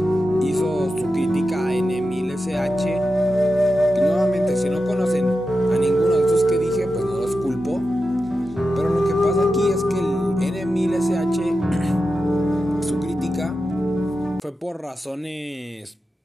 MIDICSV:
0, 0, Header, 1, 3, 480
1, 0, Start_track
1, 0, Tempo, 1015228
1, 725, Tempo, 985222
1, 1207, Time_signature, 3, 2, 24, 8
1, 3125, Tempo, 1022147
1, 3605, Tempo, 1060071
1, 4565, Tempo, 1010101
1, 5525, Tempo, 1039861
1, 6485, Tempo, 1109057
1, 6787, End_track
2, 0, Start_track
2, 0, Title_t, "Alto flute"
2, 0, Program_c, 0, 73
2, 0, Note_on_c, 0, 66, 106
2, 493, Note_on_c, 0, 64, 92
2, 500, Note_off_c, 0, 66, 0
2, 736, Note_on_c, 0, 66, 98
2, 743, Note_off_c, 0, 64, 0
2, 1085, Note_off_c, 0, 66, 0
2, 1213, Note_on_c, 0, 74, 121
2, 2162, Note_on_c, 0, 71, 108
2, 2169, Note_off_c, 0, 74, 0
2, 2636, Note_off_c, 0, 71, 0
2, 2645, Note_on_c, 0, 69, 121
2, 3355, Note_off_c, 0, 69, 0
2, 3369, Note_on_c, 0, 67, 95
2, 3600, Note_on_c, 0, 59, 99
2, 3607, Note_off_c, 0, 67, 0
2, 4088, Note_off_c, 0, 59, 0
2, 4091, Note_on_c, 0, 67, 120
2, 4899, Note_off_c, 0, 67, 0
2, 5043, Note_on_c, 0, 64, 95
2, 5516, Note_on_c, 0, 62, 116
2, 5524, Note_off_c, 0, 64, 0
2, 6246, Note_on_c, 0, 60, 89
2, 6253, Note_off_c, 0, 62, 0
2, 6482, Note_on_c, 0, 62, 98
2, 6488, Note_off_c, 0, 60, 0
2, 6787, Note_off_c, 0, 62, 0
2, 6787, End_track
3, 0, Start_track
3, 0, Title_t, "Harp"
3, 0, Program_c, 1, 46
3, 0, Note_on_c, 1, 32, 74
3, 0, Note_on_c, 1, 54, 57
3, 6, Note_on_c, 1, 58, 58
3, 134, Note_on_c, 1, 56, 46
3, 250, Note_off_c, 1, 58, 0
3, 256, Note_on_c, 1, 58, 58
3, 336, Note_off_c, 1, 56, 0
3, 366, Note_off_c, 1, 54, 0
3, 372, Note_on_c, 1, 54, 57
3, 490, Note_on_c, 1, 64, 54
3, 606, Note_off_c, 1, 54, 0
3, 612, Note_on_c, 1, 54, 57
3, 718, Note_off_c, 1, 58, 0
3, 724, Note_on_c, 1, 58, 61
3, 846, Note_off_c, 1, 54, 0
3, 852, Note_on_c, 1, 54, 54
3, 964, Note_off_c, 1, 64, 0
3, 969, Note_on_c, 1, 64, 61
3, 1088, Note_off_c, 1, 54, 0
3, 1094, Note_on_c, 1, 54, 56
3, 1209, Note_on_c, 1, 35, 72
3, 1226, Note_off_c, 1, 58, 0
3, 1228, Note_off_c, 1, 32, 0
3, 1228, Note_off_c, 1, 64, 0
3, 1325, Note_off_c, 1, 54, 0
3, 1331, Note_on_c, 1, 54, 58
3, 1452, Note_on_c, 1, 59, 61
3, 1572, Note_on_c, 1, 57, 45
3, 1688, Note_off_c, 1, 59, 0
3, 1693, Note_on_c, 1, 59, 59
3, 1772, Note_off_c, 1, 57, 0
3, 1808, Note_off_c, 1, 54, 0
3, 1814, Note_on_c, 1, 54, 56
3, 1934, Note_on_c, 1, 66, 53
3, 2045, Note_off_c, 1, 54, 0
3, 2051, Note_on_c, 1, 54, 55
3, 2165, Note_off_c, 1, 59, 0
3, 2171, Note_on_c, 1, 59, 60
3, 2284, Note_off_c, 1, 54, 0
3, 2290, Note_on_c, 1, 54, 58
3, 2401, Note_off_c, 1, 66, 0
3, 2406, Note_on_c, 1, 66, 61
3, 2516, Note_off_c, 1, 54, 0
3, 2522, Note_on_c, 1, 54, 55
3, 2637, Note_off_c, 1, 35, 0
3, 2642, Note_on_c, 1, 35, 70
3, 2658, Note_off_c, 1, 54, 0
3, 2659, Note_off_c, 1, 66, 0
3, 2761, Note_on_c, 1, 55, 60
3, 2877, Note_off_c, 1, 59, 0
3, 2883, Note_on_c, 1, 59, 62
3, 3005, Note_on_c, 1, 57, 52
3, 3120, Note_off_c, 1, 59, 0
3, 3126, Note_on_c, 1, 59, 60
3, 3211, Note_off_c, 1, 57, 0
3, 3242, Note_off_c, 1, 55, 0
3, 3248, Note_on_c, 1, 55, 57
3, 3368, Note_on_c, 1, 64, 58
3, 3482, Note_off_c, 1, 55, 0
3, 3488, Note_on_c, 1, 55, 53
3, 3604, Note_off_c, 1, 59, 0
3, 3610, Note_on_c, 1, 59, 60
3, 3723, Note_off_c, 1, 55, 0
3, 3729, Note_on_c, 1, 55, 56
3, 3844, Note_off_c, 1, 64, 0
3, 3849, Note_on_c, 1, 64, 59
3, 3972, Note_off_c, 1, 55, 0
3, 3977, Note_on_c, 1, 55, 59
3, 4093, Note_on_c, 1, 28, 67
3, 4097, Note_on_c, 1, 40, 77
3, 4116, Note_off_c, 1, 35, 0
3, 4220, Note_on_c, 1, 54, 57
3, 4331, Note_off_c, 1, 59, 0
3, 4336, Note_on_c, 1, 59, 65
3, 4456, Note_on_c, 1, 57, 50
3, 4566, Note_off_c, 1, 59, 0
3, 4572, Note_on_c, 1, 59, 60
3, 4653, Note_off_c, 1, 57, 0
3, 4688, Note_off_c, 1, 54, 0
3, 4694, Note_on_c, 1, 54, 61
3, 4809, Note_off_c, 1, 64, 0
3, 4814, Note_on_c, 1, 64, 56
3, 4925, Note_off_c, 1, 54, 0
3, 4931, Note_on_c, 1, 54, 56
3, 5044, Note_off_c, 1, 59, 0
3, 5049, Note_on_c, 1, 59, 56
3, 5163, Note_off_c, 1, 54, 0
3, 5169, Note_on_c, 1, 54, 58
3, 5281, Note_off_c, 1, 64, 0
3, 5286, Note_on_c, 1, 64, 67
3, 5401, Note_off_c, 1, 54, 0
3, 5407, Note_on_c, 1, 54, 55
3, 5515, Note_off_c, 1, 28, 0
3, 5519, Note_off_c, 1, 40, 0
3, 5521, Note_on_c, 1, 28, 69
3, 5525, Note_on_c, 1, 40, 76
3, 5545, Note_off_c, 1, 59, 0
3, 5546, Note_off_c, 1, 55, 0
3, 5642, Note_off_c, 1, 54, 0
3, 5647, Note_on_c, 1, 54, 57
3, 5769, Note_on_c, 1, 57, 66
3, 5885, Note_on_c, 1, 56, 49
3, 6000, Note_off_c, 1, 57, 0
3, 6006, Note_on_c, 1, 57, 60
3, 6089, Note_off_c, 1, 56, 0
3, 6120, Note_off_c, 1, 54, 0
3, 6126, Note_on_c, 1, 54, 58
3, 6247, Note_on_c, 1, 62, 56
3, 6359, Note_off_c, 1, 54, 0
3, 6364, Note_on_c, 1, 54, 53
3, 6481, Note_off_c, 1, 57, 0
3, 6487, Note_on_c, 1, 57, 60
3, 6594, Note_off_c, 1, 54, 0
3, 6599, Note_on_c, 1, 54, 55
3, 6716, Note_off_c, 1, 62, 0
3, 6721, Note_on_c, 1, 62, 63
3, 6787, Note_off_c, 1, 28, 0
3, 6787, Note_off_c, 1, 40, 0
3, 6787, Note_off_c, 1, 54, 0
3, 6787, Note_off_c, 1, 57, 0
3, 6787, Note_off_c, 1, 62, 0
3, 6787, Note_off_c, 1, 64, 0
3, 6787, End_track
0, 0, End_of_file